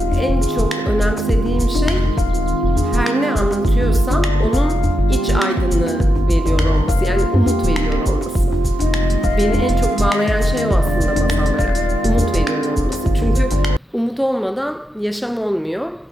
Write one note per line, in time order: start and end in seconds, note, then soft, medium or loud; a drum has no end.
0.00 0.19 D#1 medium
0.00 3.61 D#3 medium
0.00 3.61 G#3 medium
0.00 3.61 C4 medium
0.00 0.26 F4 medium
0.00 13.02 F4 medium
0.12 djembe bass medium
0.12 shaker soft
0.28 0.46 F1 medium
0.28 0.35 F4 medium
0.41 0.50 G#4 medium
0.41 djembe slap soft
0.41 shaker medium
0.57 0.66 F1 medium
0.57 shaker soft
0.70 0.86 C4 medium
0.70 finger snap loud
0.70 shaker soft
0.87 kick medium
1.00 1.10 F1 medium
1.00 shaker medium
1.17 djembe slap medium
1.17 shaker soft
1.29 1.66 F1 medium
1.29 1.44 F4 medium
1.29 kick loud
1.29 shaker soft
1.45 1.53 F4 medium
1.45 djembe tone medium
1.59 kick medium
1.59 shaker medium
1.74 2.10 F1 medium
1.74 2.16 D#4 medium
1.74 djembe slap medium
1.74 djembe tone medium
1.74 shaker soft
1.88 finger snap loud
1.88 djembe bass medium
1.88 shaker soft
2.05 djembe tone medium
2.17 2.54 D#1 medium
2.17 2.33 F5 medium
2.17 kick loud
2.17 djembe slap medium
2.17 shaker medium
2.34 2.61 F4 medium
2.34 shaker soft
2.48 shaker soft
2.63 2.81 F1 medium
2.63 2.71 F4 medium
2.76 2.86 G#4 medium
2.76 djembe bass medium
2.76 shaker medium
2.92 3.01 F1 medium
2.92 shaker soft
3.06 3.21 C4 medium
3.06 finger snap loud
3.06 shaker soft
3.35 3.46 F1 medium
3.35 kick medium
3.35 shaker medium
3.51 djembe slap medium
3.51 shaker soft
3.65 4.01 G1 medium
3.65 8.31 D3 medium
3.65 8.31 G3 medium
3.65 8.31 A#3 medium
3.65 3.80 F4 medium
3.65 kick loud
3.65 shaker soft
3.81 3.88 F4 medium
3.81 djembe tone medium
3.94 kick medium
3.94 shaker medium
4.10 4.46 G1 medium
4.10 4.52 D4 medium
4.10 djembe slap medium
4.10 djembe tone medium
4.10 shaker soft
4.24 finger snap medium
4.24 shaker soft
4.53 4.90 F1 medium
4.53 4.68 F5 medium
4.53 kick loud
4.53 djembe slap medium
4.53 shaker medium
4.69 4.97 F4 medium
4.69 shaker soft
4.83 djembe bass medium
4.83 shaker soft
4.98 5.16 G1 medium
4.98 5.06 F4 medium
5.12 5.21 G4 medium
5.12 djembe slap soft
5.12 shaker medium
5.28 5.37 G1 medium
5.28 shaker soft
5.41 5.56 C4 medium
5.41 finger snap medium
5.41 shaker soft
5.57 kick loud
5.71 5.81 G1 medium
5.71 shaker medium
5.86 djembe slap medium
5.86 shaker soft
6.00 6.37 G1 medium
6.00 6.15 F4 medium
6.00 kick loud
6.00 shaker soft
6.15 6.24 F4 medium
6.15 djembe tone medium
6.30 kick medium
6.30 shaker medium
6.45 6.81 G1 medium
6.45 6.87 D4 medium
6.45 djembe slap medium
6.45 djembe tone medium
6.45 shaker soft
6.59 finger snap loud
6.59 djembe bass medium
6.59 shaker soft
6.75 djembe tone medium
6.88 7.25 F1 medium
6.88 7.04 F5 medium
6.88 kick loud
6.88 djembe slap medium
6.88 djembe tone soft
6.88 shaker medium
7.04 7.32 F4 medium
7.04 shaker soft
7.19 shaker soft
7.34 7.43 G2 medium
7.34 7.41 F4 medium
7.46 7.56 G4 medium
7.46 djembe bass medium
7.46 shaker medium
7.63 7.98 D1 loud
7.63 shaker soft
7.76 7.92 C4 medium
7.76 finger snap medium
7.76 shaker soft
7.92 finger snap soft
8.06 8.16 G1 medium
8.06 kick medium
8.06 shaker medium
8.21 djembe slap medium
8.21 shaker soft
8.35 8.72 F1 medium
8.35 13.02 D#3 medium
8.35 13.02 G#3 medium
8.35 13.02 C4 medium
8.35 8.50 F4 medium
8.35 kick loud
8.35 shaker soft
8.52 8.59 F4 medium
8.52 djembe tone medium
8.65 kick medium
8.65 shaker medium
8.79 9.16 F1 medium
8.79 9.22 D#4 medium
8.79 9.54 D#5 loud
8.79 open hi-hat medium
8.79 djembe slap medium
8.79 djembe tone medium
8.79 shaker soft
8.94 finger snap medium
8.94 shaker soft
9.10 open hi-hat soft
9.24 9.60 D#1 medium
9.24 9.39 F5 medium
9.24 kick loud
9.24 djembe slap medium
9.24 shaker medium
9.39 9.67 F4 medium
9.39 open hi-hat medium
9.39 shaker soft
9.53 10.12 F5 loud
9.53 djembe bass medium
9.53 shaker soft
9.69 9.87 F1 medium
9.69 9.77 F4 medium
9.69 open hi-hat soft
9.82 9.91 G#4 medium
9.82 djembe slap soft
9.82 shaker medium
9.98 10.07 F1 medium
9.98 open hi-hat medium
9.98 shaker soft
10.11 10.27 C4 medium
10.11 10.69 D#5 medium
10.11 finger snap medium
10.11 shaker soft
10.28 kick loud
10.28 open hi-hat soft
10.41 10.52 F1 medium
10.41 shaker medium
10.57 open hi-hat medium
10.57 djembe slap medium
10.57 shaker soft
10.69 11.07 F1 medium
10.69 10.85 F4 medium
10.69 12.72 D5 loud
10.69 kick loud
10.69 shaker soft
10.87 10.94 F4 medium
10.87 djembe tone medium
11.00 kick medium
11.00 shaker medium
11.16 11.51 F1 medium
11.16 11.57 D#4 medium
11.16 open hi-hat medium
11.16 djembe slap medium
11.16 djembe tone medium
11.16 shaker soft
11.29 finger snap medium
11.29 djembe bass medium
11.29 shaker soft
11.44 open hi-hat soft
11.44 djembe tone medium
11.58 11.96 D#1 medium
11.58 11.74 F5 medium
11.58 kick loud
11.58 djembe slap medium
11.58 shaker medium
11.75 12.03 F4 medium
11.75 open hi-hat medium
11.75 shaker soft
11.89 shaker soft
12.04 12.23 F1 medium
12.04 12.12 F4 medium
12.04 open hi-hat soft
12.18 12.27 G#4 medium
12.18 djembe bass medium
12.18 shaker medium
12.34 12.43 F1 medium
12.34 open hi-hat medium
12.34 shaker soft
12.47 12.62 C4 medium
12.47 finger snap medium
12.47 shaker soft
12.63 open hi-hat soft
12.77 12.87 F1 medium
12.77 kick medium
12.77 shaker medium
12.92 open hi-hat medium
12.92 djembe slap medium
12.92 shaker soft
13.05 13.42 G1 loud
13.05 13.77 D3 medium
13.05 13.77 G3 medium
13.05 13.77 A#3 medium
13.05 13.77 F4 medium
13.05 13.21 F4 medium
13.05 kick loud
13.05 shaker soft
13.21 13.30 F4 medium
13.21 djembe tone medium
13.35 13.43 C5 medium
13.35 kick soft
13.35 shaker medium
13.51 13.77 G1 medium
13.51 13.77 D4 medium
13.51 open hi-hat medium
13.51 djembe slap medium
13.51 djembe tone medium
13.51 shaker soft
13.64 13.77 A#4 medium
13.64 finger snap medium
13.64 shaker soft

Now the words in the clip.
en çok önemsediğim şey her ne anlatıyorsam onun iç aydınlığı veriyor olması. Yani umut veriyor olması. Beni en çok bağlayan şey o aslında masallara. Umut veriyor olması. Çünkü umut olmadan yaşam olmuyor.